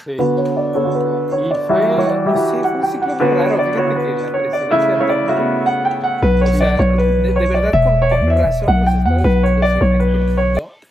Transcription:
0.19 0.63 D3 medium
0.19 0.63 B3 medium
0.19 0.64 F#4 loud
0.19 0.35 B4 loud
0.37 0.54 C#5 medium
0.57 0.73 D5 medium
0.74 0.82 D3 medium
0.74 0.83 B3 medium
0.74 0.83 A4 medium
0.74 0.92 C#5 medium
0.84 1.44 D3 medium
0.84 1.44 B3 medium
0.84 1.44 F#4 medium
0.94 1.30 B4 medium
1.32 1.48 C#5 medium
1.51 1.67 D5 medium
1.69 1.92 E3 medium
1.69 1.92 G3 medium
1.69 1.92 F#4 loud
1.69 1.96 E5 loud
1.97 2.20 E3 medium
1.97 2.20 G3 medium
1.97 2.20 F#4 medium
1.97 2.06 C#5 medium
2.07 2.24 D5 medium
2.25 2.33 E3 medium
2.25 2.34 G3 medium
2.25 2.34 G4 medium
2.25 2.62 E5 medium
2.35 2.95 E3 medium
2.35 2.95 G3 medium
2.35 2.95 F#4 medium
2.64 2.80 F#5 medium
2.83 2.99 G5 medium
3.02 3.18 F#5 medium
3.20 3.65 D3 loud
3.20 3.65 B3 medium
3.20 3.65 F#4 loud
3.20 3.37 B4 loud
3.40 3.56 C#5 medium
3.59 3.75 D5 medium
3.76 3.84 D3 medium
3.76 3.84 B3 medium
3.76 3.84 F#4 medium
3.76 3.94 C#5 medium
3.86 4.46 D3 medium
3.86 4.46 B3 medium
3.86 4.46 F#4 medium
3.96 4.32 B4 medium
4.34 4.50 C#5 medium
4.53 4.69 D5 medium
4.71 4.93 C#3 medium
4.71 4.94 A3 medium
4.71 4.94 E4 loud
4.71 4.98 E5 loud
4.99 5.22 C#3 medium
4.99 5.22 A3 medium
4.99 5.22 E4 medium
4.99 5.08 C#5 medium
5.09 5.26 D5 medium
5.28 5.35 C#3 medium
5.28 5.35 A3 medium
5.28 5.36 F#4 medium
5.28 5.64 E5 medium
5.36 5.96 C#3 medium
5.36 5.97 A3 medium
5.36 5.97 B3 medium
5.66 5.82 F#5 medium
5.85 6.01 G5 medium
6.04 6.20 F#5 medium
6.23 6.77 B1 loud
6.23 6.39 B4 loud
6.41 6.58 C#5 medium
6.60 6.77 D5 medium
6.79 7.70 B1 loud
6.79 6.95 C#5 medium
6.98 7.34 B4 medium
7.36 7.52 C#5 medium
7.54 7.71 D5 medium
7.73 8.22 E1 loud
7.73 8.00 E5 loud
8.02 8.10 C#5 medium
8.11 8.28 D5 medium
8.21 8.46 E2 loud
8.30 8.65 E5 medium
8.44 8.67 E1 loud
8.68 9.07 B1 loud
8.68 8.84 F#5 medium
8.86 9.03 G5 medium
9.06 9.23 E2 loud
9.06 9.22 F#5 medium
9.24 9.79 B1 loud
9.24 9.41 B4 loud
9.43 9.60 C#5 medium
9.62 9.79 D5 medium
9.81 10.59 B1 loud
9.81 9.98 C#5 medium
10.00 10.35 B4 medium
10.37 10.54 C#5 medium

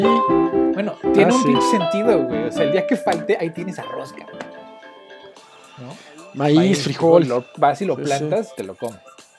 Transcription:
0.02 0.20 D4 soft
0.02 0.19 G4 medium
0.02 0.76 C5 medium
0.28 0.44 E3 medium
0.28 0.44 C4 medium
0.28 0.45 E4 medium
0.28 0.45 G4 medium
0.53 0.71 C4 soft
0.53 0.70 E4 soft
0.53 0.69 G4 soft
1.04 1.21 C4 soft
1.04 1.21 E4 medium
1.04 1.20 G4 medium
1.31 1.55 C5 medium
1.55 1.72 C4 soft
1.55 1.71 E4 soft
1.55 1.70 G4 soft
1.55 1.79 B4 medium
1.81 2.52 E5 medium
2.05 2.22 C4 soft
2.05 2.21 E4 soft
2.05 2.21 G4 soft
2.30 2.46 E3 medium
2.30 2.47 A3 medium
2.30 2.47 D4 medium
2.55 2.73 A3 soft
2.55 2.71 D4 soft
2.55 3.28 D5 medium
3.06 3.24 A3 soft
3.06 3.22 D4 soft
3.57 3.74 A3 soft
3.57 3.73 D4 medium
3.83 4.29 C5 medium
4.07 4.24 A3 soft
4.07 4.23 D4 soft
4.32 4.48 E3 medium
4.32 4.49 A3 medium
4.32 4.49 C4 medium
4.32 4.57 D5 medium
4.58 4.75 A3 soft
4.58 4.74 C4 soft
4.58 4.82 E5 medium
4.84 5.55 C5 medium
5.09 5.24 C4 medium
5.59 5.76 A3 soft
5.59 5.75 C4 medium
6.09 6.26 A3 soft
6.09 6.25 C4 soft

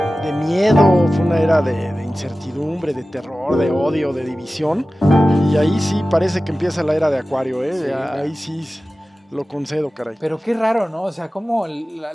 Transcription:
0.00 0.68 G2 soft
0.00 0.68 D3 soft
0.00 0.71 F3 soft
0.00 0.69 A#3 soft
0.00 0.71 C4 soft
0.00 0.69 F4 soft
0.00 0.71 G4 soft
0.00 0.70 A4 medium
0.00 3.52 A#4 medium
0.00 0.77 D5 medium
0.00 5.09 D#5 medium
0.00 0.77 F5 medium
0.00 5.09 F#5 medium
0.00 0.76 G5 medium
0.69 5.00 G2 soft
0.69 5.03 D3 soft
0.69 5.06 A#3 soft
0.69 5.07 F4 soft
0.76 2.74 D5 medium
0.76 2.74 F5 medium
0.76 2.74 A5 medium
3.49 5.06 F3 soft
3.49 5.07 C4 soft
3.49 5.07 G4 soft
3.49 5.08 A#4 soft
5.01 8.76 G2 medium
5.01 8.78 D3 medium
5.08 8.82 A#3 medium
5.08 8.85 F4 medium
5.08 8.81 G5 medium
5.14 8.88 A4 medium

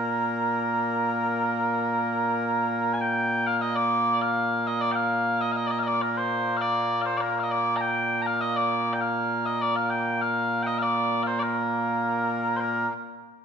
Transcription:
0.00 12.88 A#2 medium
0.00 12.88 A#3 medium
0.00 2.94 A#4 medium
2.94 3.01 G#5 medium
3.01 3.47 G5 loud
3.47 3.57 F5 loud
3.57 3.61 F5 medium
3.61 3.76 D#5 loud
3.76 4.22 D5 medium
4.22 4.67 F5 loud
4.67 4.81 D#5 medium
4.81 4.92 D5 loud
4.92 5.41 F5 loud
4.92 4.96 G5 loud
5.41 5.52 D#5 loud
5.52 5.56 F5 medium
5.56 5.67 D#5 loud
5.67 5.71 D5 medium
5.67 5.79 D#5 loud
5.79 5.87 D#5 medium
5.79 5.83 F5 medium
5.87 6.02 D5 loud
6.02 6.17 A#4 medium
6.17 6.57 C5 loud
6.57 6.61 F5 loud
6.61 7.01 D5 loud
7.01 7.17 C5 medium
7.01 7.05 F5 medium
7.17 7.39 A#4 medium
7.17 7.21 D5 medium
7.39 7.43 F5 medium
7.43 7.51 D#5 medium
7.51 7.77 D5 medium
7.77 7.81 A#5 loud
7.81 8.22 G5 loud
8.22 8.26 A#5 loud
8.26 8.41 F5 loud
8.41 8.56 D#5 loud
8.56 8.93 D5 medium
8.93 9.01 G5 medium
9.01 9.46 F5 medium
9.46 9.61 D#5 medium
9.61 9.76 D5 medium
9.76 9.90 F5 medium
9.90 10.22 G5 medium
10.22 10.63 F5 loud
10.63 10.78 D#5 loud
10.63 10.67 G5 loud
10.78 11.23 D5 medium
10.78 10.82 F5 medium
11.23 11.39 C5 medium
11.23 11.27 F5 medium
11.39 12.56 A#4 medium
11.39 11.43 D5 medium
12.56 12.88 A#4 medium
12.56 12.60 C5 medium

